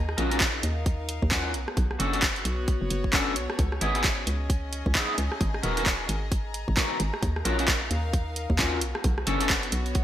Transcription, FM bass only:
Already playing: D#2
0.18 A#1
0.63 D#2
1.22 D#2
1.54 B1
1.77 B1
2.00 F#1
2.45 B1
2.81 F#1
2.91 F#1
3.36 B1
3.59 C#2
3.81 G#1
4.27 C#2
4.86 C#2
5.18 C#2
5.41 G#1
5.63 D#1
6.09 G#1
6.68 G#1
7.00 G#1
7.23 D#2
7.45 A#1
7.91 D#2
8.50 D#2
8.82 B1
9.04 B1
9.27 F#1
9.72 B1

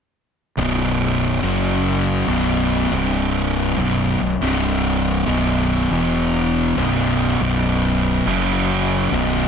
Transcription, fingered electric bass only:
0.58 B0
1.42 F#1
2.27 B0
2.91 C1
3.77 B0
4.20 B0
4.41 C1
5.27 B0
5.91 E1
6.77 B0
7.40 B0
8.26 F#1
9.11 B0

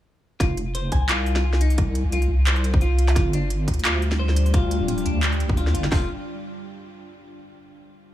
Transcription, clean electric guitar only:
0.40 F4
0.75 C5
1.09 F4
1.44 F4
1.61 D#4
2.13 F4
2.47 C5
2.82 F4
3.16 F4
3.33 D4
3.85 F4
4.19 C5
4.54 F4
4.88 F4
5.06 D4
5.57 F4
5.74 F4
5.91 F4

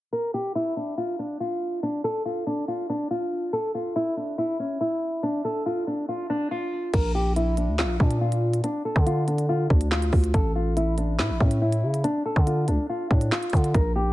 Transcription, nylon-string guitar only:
0.13 A#4
0.34 G4
0.55 E4
0.77 D4
0.98 F4
1.19 D4
1.40 F4
1.83 D4
2.04 A4
2.25 F4
2.47 D4
2.68 F4
2.90 D4
3.11 F4
3.53 A4
3.75 F4
3.96 E4
4.17 D4
4.38 E4
4.59 C#4
4.81 E4
5.23 D4
5.45 A4
5.66 F4
5.87 D4
6.09 F4
6.30 D4
6.51 F4
6.94 A#4
7.15 G4
7.36 E4
7.58 D4
7.79 F4
8.00 D4
8.21 F4
8.64 D4
8.85 A4
9.06 F4
9.28 D4
9.49 F4
9.70 D4
9.92 F4
10.34 A4
10.56 F4
10.77 E4
10.98 D4
11.19 E4
11.40 C#4
11.62 E4
12.04 D4
12.26 A4
12.47 F4
12.68 D4
12.89 F4
13.11 D4
13.32 F4
13.74 A#4
13.96 G4

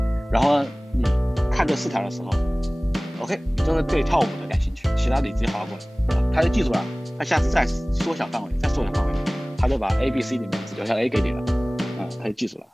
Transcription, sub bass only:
Already playing: A1
0.30 G1
0.93 A1
1.06 B1
1.38 F#1
2.32 E1
2.82 G1
3.45 E1
3.58 D1
3.90 F1
4.54 D1
4.84 A1
5.35 G1
5.98 A1
6.11 B1
6.43 F#1
7.37 E1
7.87 G1
8.51 E1
8.64 D1
8.96 F1
9.59 D1

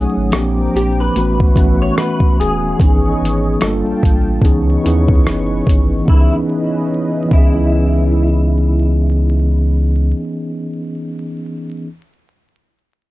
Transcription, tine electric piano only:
Already playing: F#3 A3 C#4 D#4 G#4
0.31 F3 A#3 C4 D4 G4
1.14 E3 A3 B3 C#4 F#4
1.54 E3 A3 B3 C#4 F#4
2.78 E3 B3 C#4 D#4 G#4
3.60 G3 A3 D4 F4 A4
3.67 A#3
4.42 E3 B3 C#4 D#4 G#4
4.83 B3 C#4 D#4 E4 G#4
6.02 E3 B3
6.08 C#4 D#4
6.14 G#4
7.25 E3 B3
7.31 C#4 D#5
7.38 G#4

